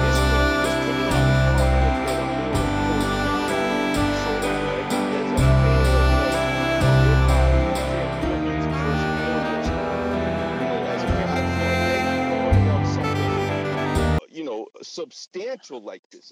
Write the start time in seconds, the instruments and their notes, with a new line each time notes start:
Already playing: upright bass C2, steel-string acoustic guitar C3 G3 C4 D4 E4, tenor saxophone D4, overdriven electric guitar G4, tonewheel organ C5 E5 D6
0.15 steel-string acoustic guitar G3 C4 D4 E4, grand piano E4 C5 E5, overdriven electric guitar G4, tambourine
0.27 tambourine
0.37 steel-string acoustic guitar C4 D4 E4, overdriven electric guitar G4
0.61 steel-string acoustic guitar G3 C4 D4 E4, grand piano E4 C5 D5, tambourine
0.65 tenor saxophone E4, overdriven electric guitar G4
0.85 steel-string acoustic guitar C4 D4 E4
1.10 upright bass C2, steel-string acoustic guitar C3 G3 C4 D4 E4, tenor saxophone D4, overdriven electric guitar G4, tambourine
1.23 tambourine
1.35 tambourine
1.57 steel-string acoustic guitar G3 C4 D4 E4, tenor saxophone C4, grand piano E4 C5 D5, overdriven electric guitar G4, tambourine
1.81 steel-string acoustic guitar C4 D4 E4, overdriven electric guitar G4
1.95 tambourine
2.04 steel-string acoustic guitar G3 C4 D4 E4, grand piano E4 C5 E5, overdriven electric guitar G4, tambourine
2.29 steel-string acoustic guitar C4 D4 E4
2.52 upright bass G1, overdriven electric guitar G2 D3 G4, steel-string acoustic guitar G3 B3 D4 A4, tenor saxophone D4, grand piano G4 A4 B4, tonewheel organ A4 G5 B5, tambourine
2.99 steel-string acoustic guitar G3 B3 D4 A4, grand piano G4 A4 B4, tambourine
3.04 overdriven electric guitar G4
3.13 tambourine
3.24 steel-string acoustic guitar B3 D4 A4, overdriven electric guitar G4
3.28 overdriven electric guitar G3
3.47 steel-string acoustic guitar G3 B3 D4 A4, tenor saxophone E4, grand piano G4 A4 B4, tambourine
3.52 overdriven electric guitar G4
3.70 steel-string acoustic guitar B3 D4 A4
3.94 upright bass G1, overdriven electric guitar G2 D3 G4, steel-string acoustic guitar G3 B3 D4 A4, tenor saxophone D4, tambourine
4.42 steel-string acoustic guitar G3 B3 D4 A4, tenor saxophone B3, grand piano G4 A4 B4, overdriven electric guitar G4, tambourine
4.54 tambourine
4.66 overdriven electric guitar G3 B3 D4 G4
4.90 steel-string acoustic guitar G3 B3 D4 A4, grand piano G4 A4 B4, overdriven electric guitar G4, tambourine
5.13 steel-string acoustic guitar B3 D4 A4
5.35 upright bass C2, steel-string acoustic guitar C3 G3 C4 D4, overdriven electric guitar E3, grand piano E4 C5 D5, tonewheel organ C5 E5 D6, tambourine
5.40 tenor saxophone D4, steel-string acoustic guitar E4, overdriven electric guitar G4
5.84 overdriven electric guitar E3 G4, steel-string acoustic guitar G3 C4 D4, grand piano E4 C5 D5, tambourine
5.88 steel-string acoustic guitar E4
5.97 tambourine
6.08 steel-string acoustic guitar C4 D4 E4, overdriven electric guitar G4
6.12 overdriven electric guitar G3
6.31 overdriven electric guitar E3, steel-string acoustic guitar G3 C4 D4 E4, grand piano E4 C5 D5, tenor saxophone E4, tambourine
6.36 overdriven electric guitar G4
6.55 steel-string acoustic guitar C4 D4 E4
6.80 upright bass C2, steel-string acoustic guitar C3 G3 C4 D4 E4, overdriven electric guitar E3 G4, tenor saxophone D4, tambourine
6.93 tambourine
7.27 overdriven electric guitar E3 G4, steel-string acoustic guitar G3 C4 D4 E4, tenor saxophone C4, grand piano E4 C5 D5, tambourine
7.41 tambourine
7.51 steel-string acoustic guitar C4 D4 E4, overdriven electric guitar G4
7.55 overdriven electric guitar G3
7.74 overdriven electric guitar E3 G4, steel-string acoustic guitar G3 C4 D4 E4, grand piano E4 C5, tambourine
7.79 grand piano D5
7.88 tambourine
7.99 steel-string acoustic guitar C4 D4 E4
8.12 tambourine
8.21 upright bass D#2, steel-string acoustic guitar D#3 G3 A#3 D#4 G4, tonewheel organ A#4 G5 D#6
8.46 overdriven electric guitar A#3
8.69 steel-string acoustic guitar G3 A#3 G4, tenor saxophone D4
8.94 overdriven electric guitar G4
9.17 steel-string acoustic guitar G3 A#3 D#4 G4
9.41 steel-string acoustic guitar A#3 D#4 G4, tenor saxophone D#4
9.57 tenor saxophone A3
9.64 steel-string acoustic guitar E2 B2 E3 G3 B3 E4, upright bass E2, tenor saxophone E3, tonewheel organ B4 E6
9.78 tenor saxophone G3
9.91 overdriven electric guitar B2
10.11 steel-string acoustic guitar E3 G3 B3 E4
10.17 tenor saxophone E3
10.37 steel-string acoustic guitar E3 G3 B3 E4
10.60 steel-string acoustic guitar E3 G3 B3 E4
10.83 steel-string acoustic guitar E3 G3 B3 E4
10.88 tenor saxophone G3
10.98 tenor saxophone F3
11.07 steel-string acoustic guitar F2 C3 F3 A3 C4 F4, upright bass F2, tonewheel organ C6
11.11 tenor saxophone G3, tonewheel organ A4 F5
11.25 tenor saxophone C4
11.32 overdriven electric guitar C3, tenor saxophone C4
11.55 steel-string acoustic guitar F3 A3 C4 F4
11.80 steel-string acoustic guitar F3 A3 C4 F4
12.03 steel-string acoustic guitar F3 A3 C4 F4, upright piano G5
12.19 upright piano F5
12.28 steel-string acoustic guitar F3 A3 C4 F4, upright piano B4 G5
12.51 upright bass G2, steel-string acoustic guitar G2 D3 G3 B3 D4 G4, tonewheel organ G4 D5 B5
12.77 overdriven electric guitar D3
13.01 steel-string acoustic guitar G3 B3 D4 G4, tenor saxophone A4
13.15 tenor saxophone G4
13.24 overdriven electric guitar G4
13.28 tenor saxophone A4
13.38 tenor saxophone G4
13.48 steel-string acoustic guitar G3 B3 D4 G4, tenor saxophone E4
13.64 tenor saxophone D4
13.72 steel-string acoustic guitar G3 B3 D4 G4
13.77 tenor saxophone E4
13.86 tenor saxophone D#4
13.93 upright bass D#2, tonewheel organ D#4 A#5, grand piano D#4 G4, tambourine
13.97 steel-string acoustic guitar D#3 A#3 D#4 G4, tenor saxophone D4, grand piano A#4